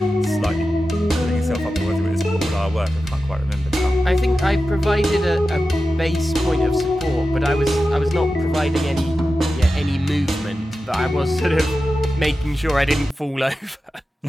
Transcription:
Already playing: G#2 F#4
0.24 D#4, ride
0.44 E2, kick, ride
0.50 E4
0.89 G#3, ride
1.10 D#2, kick, snare, hi-hat pedal, ride
1.15 B3
1.55 D#2 D#4, ride
1.76 F#2, kick, ride
1.81 E4
2.20 ride
2.25 A4
2.41 D#2, kick, snare, hi-hat pedal, ride
2.86 ride
3.07 C#2, kick, ride
3.52 ride
3.73 C2, kick, snare, hi-hat pedal, ride
3.77 F#4
4.18 ride
4.38 C#2 E4, kick, ride
4.83 G#4, ride
5.04 E2, kick, snare, hi-hat pedal, ride
5.48 F#4, ride
5.70 D#2 E4, kick, ride
6.15 ride
6.35 B1, kick, snare, hi-hat pedal, ride
6.39 F#4
6.80 B1, ride
7.01 C#2 E4, kick, ride
7.45 G#4, ride
7.66 D#2, kick, snare, hi-hat pedal, ride
8.11 F#4, ride
8.32 E2 E4
8.54 snare
8.75 snare
8.96 D#2, hi-hat pedal, mid tom
9.19 mid tom
9.40 snare
9.62 F#2, kick, crash
10.07 ride
10.28 A2, kick, snare, hi-hat pedal, ride
10.73 A2, ride
10.94 E2, kick, ride
10.99 F#4
11.38 A4, ride
11.59 C#2, kick, snare, hi-hat pedal, ride
11.63 A4
12.03 ride
12.24 A1, kick, ride
12.69 ride
12.90 G#1, kick, snare, hi-hat pedal, ride

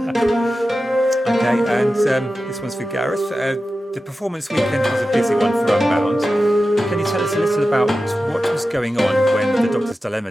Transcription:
0.15 A#3 A#4
0.22 G#4
0.28 A#3 A#4
0.69 C4 C5
1.27 A#3 A#4
1.33 C4
1.40 A#3
1.66 G#3 A#4
1.71 G#4
2.07 G3 G4
2.35 G3 G4
4.50 D4
4.57 C4 D5, riq, darbuka dum
4.64 C5
4.84 riq, darbuka tek
4.99 riq
5.12 A#3 A#4, riq, darbuka ka
5.29 G#4
5.40 A#3 A#4, riq, darbuka ka
5.67 C4 C5, riq, darbuka dum
5.80 D4 D5
5.95 A#4, riq
6.22 G#3 G#4, riq, darbuka tek
6.64 riq
6.77 G3 G#4, riq, darbuka dum
6.84 G4
7.05 riq, darbuka tek
7.19 G3, riq
7.32 G#3 G#4, riq, darbuka ka
7.61 riq, darbuka ka
7.88 A#3 A#4, riq, darbuka dum
8.16 riq
8.44 riq, darbuka tek
8.85 riq
8.98 C4 C5, riq, darbuka dum
9.27 riq, darbuka tek
9.40 C4, riq
9.54 A#3 A#4, riq, darbuka ka
9.69 G#4
9.81 A#4, riq, darbuka ka

